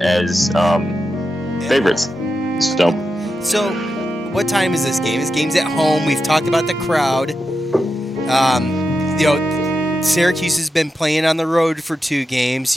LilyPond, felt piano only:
\new Staff \with { instrumentName = "Felt piano" } { \time 6/8 \key bes \minor \tempo 4. = 57 ges,8 des8 <ges' ees''>8 <ges' ees''>8 bes8 <ges' ees''>8 | aes,8 ees8 <f' ees''>8 <f' ees''>8 aes8 <f' ees''>8 | bes,8 f8 <f' bes'>8 <f' bes'>8 aes8 <f' bes'>8 | bes,8 f8 <f' bes'>8 <f' bes'>8 aes8 <f' bes'>8 |
ges,8 des8 <ges' bes'>8 <ges' bes'>8 ges8 <ges' bes'>8 | }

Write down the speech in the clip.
as um, favorites. So, so what time is this game? This game's at home. We've talked about the crowd. Um, you know, Syracuse has been playing on the road for two games.